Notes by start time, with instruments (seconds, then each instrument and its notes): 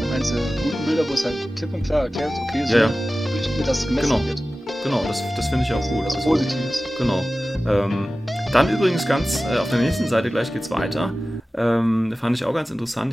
Already playing: tine electric piano A#3
0.00 upright bass G1, tine electric piano D4 F4 A#4, lead electric guitar C5
0.21 lead electric guitar D5
0.37 lead electric guitar C#5
0.57 upright bass G2, lead electric guitar C5
0.72 clean electric guitar G3 A#3 F4 A4, lead electric guitar A#4
1.08 lead electric guitar G4, muted upright bass stroke
1.29 upright bass G2
1.81 upright bass F1
2.00 upright bass F2
2.15 clean electric guitar G3 A#3 F4 A4, lead electric guitar G5
2.53 lead electric guitar F5
2.72 upright bass G1, lead electric guitar D5
2.85 upright bass G2, tine electric piano A#3 D4 F4, lead electric guitar C5
2.89 tine electric piano A#4
3.09 lead electric guitar D5
3.26 lead electric guitar C5
3.43 upright bass G1, lead electric guitar C5
3.59 clean electric guitar G3 A#3 F4 A4
3.64 lead electric guitar A#4
3.95 clean electric guitar A#3 F4 A4, lead electric guitar G4
4.15 upright bass D2
4.67 clean electric guitar A#3 F4 A4, lead electric guitar C5
4.91 lead electric guitar D5
5.02 upright bass G2, clean electric guitar G3 A#3 F4 A4
5.07 lead electric guitar F5
5.39 upright bass D2
5.58 upright bass C2
5.73 upright bass C2, clean electric guitar C3 D#3 A#3 D4, tine electric piano D4 D#4 G4 A#4
6.15 lead electric guitar F5
6.31 upright bass C3
6.35 lead electric guitar D5
6.46 clean electric guitar C3 D#3 A#3 D4
6.51 lead electric guitar C5
6.83 lead electric guitar C5, muted upright bass stroke
7.03 upright bass C3
7.54 upright bass A#1
7.74 upright bass A2
7.91 clean electric guitar C3 D#3 A#3 D4
8.28 lead electric guitar F5
8.46 upright bass C2, lead electric guitar D5
8.59 upright bass C3, tine electric piano A#3 C4 D#4
8.63 tine electric piano G4, lead electric guitar F5
8.84 lead electric guitar D5
9.00 lead electric guitar F5
9.18 upright bass C2, lead electric guitar D5
9.33 clean electric guitar C3 D#3 A#3 D4, lead electric guitar F5
9.54 lead electric guitar D5
9.69 clean electric guitar D#3 A#3 D4, lead electric guitar D#5
9.90 upright bass G2
10.41 clean electric guitar D#3 A#3 D4
10.75 upright bass A1, clean electric guitar C3 D#3, tine electric piano A#3 D4 D#4 G4
10.79 clean electric guitar A#3 D4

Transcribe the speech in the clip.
eins der guten Bilder, wo es halt klipp und klar erklärt, okay, so Ja, möchten wir, dass gemessen Genau. wird. Genau, und das, das finde ich auch gut. Was Also, Positives. Genau. Ähm, dann übrigens ganz äh, auf der nächsten Seite gleich geht's weiter. Ähm, fand ich auch ganz interessant.